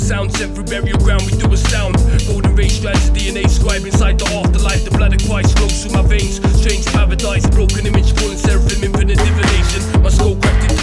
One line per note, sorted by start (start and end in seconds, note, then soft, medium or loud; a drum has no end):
0.94 kick loud
1.19 open hi-hat loud
1.44 kick loud
1.69 open hi-hat medium
1.94 kick loud
2.19 open hi-hat loud
2.44 kick loud
2.69 open hi-hat medium
2.94 kick loud
3.19 open hi-hat loud
3.44 kick loud
3.69 open hi-hat loud
3.94 kick loud
4.19 open hi-hat loud
4.44 kick loud
4.69 open hi-hat medium
4.94 kick loud
5.19 open hi-hat loud
5.44 kick loud
5.69 open hi-hat loud
5.94 kick loud
6.19 open hi-hat loud
6.44 kick loud
6.69 open hi-hat medium
6.94 kick loud
7.19 open hi-hat loud
7.44 kick loud
7.69 open hi-hat medium
7.94 kick loud
8.19 open hi-hat loud
8.44 kick loud
8.69 open hi-hat medium
8.94 9.04 E2 medium
8.94 kick loud
9.19 9.76 E2 medium
9.19 clap medium
9.19 open hi-hat loud
9.44 kick loud
9.44 clap loud
9.69 open hi-hat medium
9.94 kick loud
10.19 10.29 E2 loud
10.19 open hi-hat loud
10.44 kick loud
10.44 clap loud
10.69 10.78 B1 loud
10.69 open hi-hat medium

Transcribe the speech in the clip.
sound sent through burial ground, we do astound. Golden ray strands of DNA scribe inside the afterlife. The blood of Christ flows through my veins. Strange paradise, broken image, fallen seraphim, infinite divination. My skull cracked into